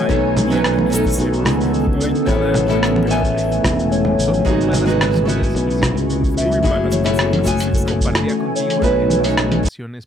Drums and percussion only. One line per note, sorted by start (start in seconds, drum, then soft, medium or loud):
0.09 kick loud
0.09 shaker soft
0.36 high conga medium
0.36 low conga medium
0.36 shaker medium
0.51 shaker soft
0.64 cross-stick medium
0.64 shaker soft
0.79 high conga medium
0.92 shaker medium
1.05 kick medium
1.05 shaker soft
1.19 shaker soft
1.33 shaker soft
1.45 cross-stick medium
1.45 low conga medium
1.45 shaker medium
1.61 shaker soft
1.74 shaker soft
1.87 kick medium
2.01 shaker medium
2.15 shaker soft
2.27 kick loud
2.27 shaker soft
2.54 high conga medium
2.54 low conga medium
2.54 shaker medium
2.70 shaker soft
2.83 cross-stick medium
2.83 shaker soft
2.96 high conga medium
3.10 shaker medium
3.23 kick medium
3.23 shaker soft
3.38 shaker soft
3.52 shaker soft
3.64 kick medium
3.64 cross-stick medium
3.64 low conga medium
3.64 shaker medium
3.79 shaker soft
3.92 shaker soft
4.05 low conga medium
4.19 shaker medium
4.34 shaker soft
4.45 kick loud
4.45 shaker soft
4.61 shaker soft
4.72 high conga medium
4.72 low conga medium
4.72 shaker medium
4.86 high conga medium
4.86 shaker soft
5.01 cross-stick medium
5.01 shaker soft
5.14 high conga medium
5.14 shaker soft
5.29 shaker medium
5.42 kick medium
5.42 shaker soft
5.56 shaker soft
5.70 shaker soft
5.82 kick medium
5.82 cross-stick medium
5.82 low conga medium
5.82 shaker medium
5.97 shaker soft
6.10 shaker soft
6.24 kick loud
6.24 shaker soft
6.37 shaker medium
6.52 shaker soft
6.64 kick loud
6.64 shaker soft
6.92 high conga medium
6.92 shaker medium
7.06 closed hi-hat medium
7.06 shaker soft
7.19 cross-stick medium
7.19 shaker soft
7.33 closed hi-hat soft
7.33 high conga medium
7.46 kick medium
7.46 shaker medium
7.60 closed hi-hat medium
7.60 shaker soft
7.73 kick loud
7.73 shaker soft
7.88 closed hi-hat soft
7.88 shaker soft
8.00 kick loud
8.00 shaker medium
8.15 cross-stick medium
8.15 closed hi-hat medium
8.15 shaker soft
8.29 shaker soft
8.56 shaker medium
8.70 closed hi-hat medium
8.70 shaker soft
8.82 kick loud
8.82 shaker soft
9.10 high conga medium
9.10 shaker medium
9.24 closed hi-hat medium
9.24 shaker soft
9.37 cross-stick medium
9.37 shaker soft
9.52 closed hi-hat soft
9.52 high conga medium
9.64 kick loud
9.64 shaker medium